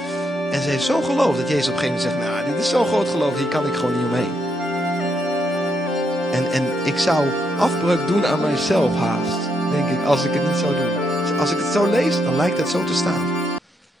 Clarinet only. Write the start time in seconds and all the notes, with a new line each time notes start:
Already playing: D5
0.84 C5
1.65 D5
2.50 C5
3.34 A4
4.58 F5
5.00 D5
5.88 C5
6.72 A#4
7.55 A4
9.71 D5
10.15 C5
10.98 A4
11.81 C5
12.65 F4